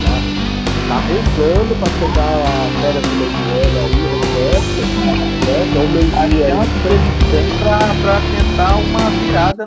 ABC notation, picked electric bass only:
X:1
M:4/4
L:1/8
Q:1/4=101
K:Gdor
V:1 name="Picked electric bass" clef=bass
G,,, G,,, G,,, G,,, G,,, G,,, D,,, C,, | C,, C,, C,, C,, C,, C,, G,,, G,,, | G,,, G,,, G,,, G,,, G,,, G,,, D,,, C,, | D,,, D,,, D,,, D,,, D,,, D,,, A,,, D,,, |]